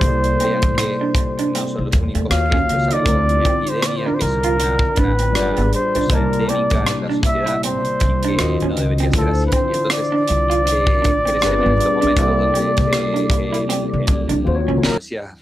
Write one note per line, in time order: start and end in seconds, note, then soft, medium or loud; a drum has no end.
0.00 0.34 C2 medium
0.00 2.24 C3 medium
0.00 2.24 G3 medium
0.00 2.26 A#3 medium
0.00 2.26 E4 medium
0.00 1.87 C5 medium
0.00 kick loud
0.00 closed hi-hat medium
0.05 2.27 A4 medium
0.05 2.28 D5 medium
0.24 closed hi-hat soft
0.40 0.53 C4 medium
0.40 closed hi-hat medium
0.62 0.76 A1 medium
0.62 kick medium
0.62 closed hi-hat soft
0.78 cross-stick medium
0.78 closed hi-hat medium
1.01 1.10 D4 medium
1.15 muted clean electric guitar stroke soft
1.15 kick medium
1.15 closed hi-hat medium
1.39 1.48 D4 medium
1.39 closed hi-hat soft
1.55 1.68 C4 medium
1.55 cross-stick soft
1.55 closed hi-hat medium
1.78 1.91 C2 medium
1.92 2.12 E2 medium
1.92 muted clean electric guitar stroke soft
1.92 kick medium
1.92 cross-stick soft
1.92 closed hi-hat medium
2.15 2.28 E2 medium
2.15 2.24 A3 medium
2.15 closed hi-hat soft
2.28 2.62 D#2 medium
2.28 3.05 D#3 medium
2.28 3.05 A#3 medium
2.28 3.06 F4 medium
2.28 3.06 F#4 medium
2.28 3.07 C#5 medium
2.28 2.95 F5 medium
2.28 cross-stick loud
2.28 closed hi-hat medium
2.52 2.62 C#4 medium
2.52 kick medium
2.69 2.87 C#2 medium
2.69 muted clean electric guitar stroke soft
2.69 closed hi-hat medium
2.91 3.01 D#4 medium
2.91 3.71 D5 loud
2.91 closed hi-hat soft
3.02 5.28 D3 medium
3.02 5.28 C4 soft
3.06 3.38 D2 medium
3.06 5.30 E4 medium
3.06 5.30 F4 medium
3.06 kick loud
3.06 closed hi-hat medium
3.10 3.16 C#5 soft
3.29 closed hi-hat soft
3.45 3.59 C4 medium
3.45 kick medium
3.45 closed hi-hat medium
3.67 3.88 C5 medium
3.67 closed hi-hat soft
3.83 cross-stick loud
3.83 closed hi-hat medium
3.87 3.99 D5 medium
3.97 4.08 C5 medium
4.06 4.15 D4 medium
4.06 4.16 A#4 medium
4.15 4.23 C5 medium
4.21 4.84 C2 medium
4.21 5.00 A#4 medium
4.21 muted clean electric guitar stroke soft
4.21 closed hi-hat medium
4.44 4.53 F4 medium
4.44 closed hi-hat soft
4.60 muted clean electric guitar stroke soft
4.60 cross-stick soft
4.60 closed hi-hat medium
4.79 kick medium
4.96 5.36 A1 medium
4.96 5.10 D4 medium
4.96 5.73 B4 medium
4.96 kick medium
4.96 closed hi-hat medium
5.19 5.28 C4 medium
5.19 closed hi-hat soft
5.33 5.54 G1 medium
5.33 6.07 G3 medium
5.33 6.09 D4 medium
5.33 6.10 F4 soft
5.33 6.10 G#4 medium
5.33 6.11 D5 medium
5.33 cross-stick loud
5.33 closed hi-hat medium
5.57 5.70 G#1 medium
5.57 5.66 B3 medium
5.57 closed hi-hat soft
5.73 6.15 C5 medium
5.73 muted clean electric guitar stroke soft
5.73 closed hi-hat medium
5.95 6.08 B1 medium
5.95 6.05 D4 medium
5.95 closed hi-hat soft
6.06 8.32 C3 medium
6.06 8.32 G3 medium
6.06 8.33 A#3 medium
6.06 kick loud
6.11 6.42 C2 medium
6.11 6.18 D#4 soft
6.11 6.51 A#4 medium
6.11 8.35 A5 medium
6.11 closed hi-hat medium
6.15 8.38 E4 medium
6.15 8.36 D5 medium
6.33 closed hi-hat soft
6.49 6.63 C4 medium
6.49 6.99 D5 medium
6.49 closed hi-hat medium
6.70 6.85 A1 medium
6.70 kick medium
6.70 closed hi-hat soft
6.86 cross-stick loud
6.86 closed hi-hat medium
7.09 7.18 D4 medium
7.23 7.60 E5 medium
7.23 muted clean electric guitar stroke soft
7.23 kick medium
7.23 closed hi-hat medium
7.46 7.55 E4 medium
7.46 closed hi-hat soft
7.63 7.76 C4 medium
7.63 8.73 C5 medium
7.63 closed hi-hat medium
7.85 closed hi-hat soft
8.00 8.33 C2 medium
8.00 muted clean electric guitar stroke soft
8.00 kick medium
8.00 cross-stick soft
8.00 closed hi-hat medium
8.23 8.33 D4 medium
8.23 closed hi-hat soft
8.36 9.12 D#3 medium
8.36 9.13 C#4 medium
8.36 9.14 F4 medium
8.36 9.14 F#4 medium
8.36 9.14 D#5 medium
8.36 cross-stick loud
8.36 closed hi-hat medium
8.40 8.58 D#2 medium
8.60 8.77 D#2 medium
8.60 8.71 C#4 medium
8.60 closed hi-hat soft
8.77 9.08 C#2 medium
8.77 muted clean electric guitar stroke soft
8.77 closed hi-hat medium
8.98 9.09 C4 medium
8.98 closed hi-hat soft
9.10 11.35 D3 medium
9.10 11.36 D4 medium
9.10 11.37 E4 medium
9.10 kick loud
9.15 9.46 D2 medium
9.15 11.38 F4 medium
9.15 9.45 A4 medium
9.15 11.40 C5 medium
9.15 closed hi-hat medium
9.47 9.55 B4 medium
9.52 9.66 C4 medium
9.52 9.90 C5 medium
9.52 kick medium
9.52 closed hi-hat medium
9.74 closed hi-hat soft
9.90 14.43 D5 loud
9.90 cross-stick loud
9.90 closed hi-hat medium
10.12 10.21 D4 medium
10.28 11.06 C2 medium
10.28 muted clean electric guitar stroke soft
10.28 closed hi-hat medium
10.50 10.59 F4 medium
10.50 closed hi-hat soft
10.66 muted clean electric guitar stroke soft
10.66 cross-stick soft
10.66 closed hi-hat medium
10.87 kick medium
11.02 11.15 D4 medium
11.02 kick medium
11.02 cross-stick soft
11.02 closed hi-hat medium
11.06 11.44 A1 medium
11.25 11.35 C4 medium
11.25 closed hi-hat soft
11.41 11.61 G1 medium
11.41 12.14 G3 medium
11.41 12.17 D4 medium
11.41 12.18 F4 medium
11.41 12.18 G#4 medium
11.41 cross-stick loud
11.41 closed hi-hat medium
11.45 12.19 B4 medium
11.63 11.78 G#1 medium
11.63 11.72 B3 medium
11.79 muted clean electric guitar stroke soft
11.79 closed hi-hat medium
12.01 12.18 B1 medium
12.01 12.10 D4 medium
12.01 closed hi-hat soft
12.14 12.49 C2 medium
12.14 14.40 C3 medium
12.14 14.40 G3 medium
12.14 14.41 A#3 medium
12.14 kick loud
12.14 closed hi-hat medium
12.19 14.42 E4 medium
12.19 14.43 A4 medium
12.19 14.44 D5 medium
12.54 12.67 C4 medium
12.54 closed hi-hat medium
12.77 12.91 C2 medium
12.77 kick medium
12.77 closed hi-hat soft
12.93 cross-stick loud
12.93 closed hi-hat medium
13.14 13.24 D4 medium
13.14 closed hi-hat soft
13.30 muted clean electric guitar stroke soft
13.30 kick medium
13.30 closed hi-hat medium
13.53 13.62 E4 medium
13.53 closed hi-hat soft
13.69 13.82 C4 medium
13.69 cross-stick soft
13.69 closed hi-hat medium
13.93 14.06 C3 medium
14.07 14.27 C2 medium
14.07 muted clean electric guitar stroke soft
14.07 kick medium
14.07 closed hi-hat medium
14.29 14.43 C2 medium
14.29 14.38 D4 medium
14.29 closed hi-hat soft
14.44 14.65 D#2 medium
14.44 14.98 D#3 medium
14.44 14.98 A#3 medium
14.44 14.98 F4 medium
14.44 14.98 F#4 medium
14.48 14.54 C5 medium
14.55 14.98 C#5 medium
14.68 14.81 C#2 medium
14.68 14.77 C#4 medium
14.83 14.98 B1 medium
14.83 14.98 A#4 medium
14.83 muted clean electric guitar stroke soft
14.83 snare medium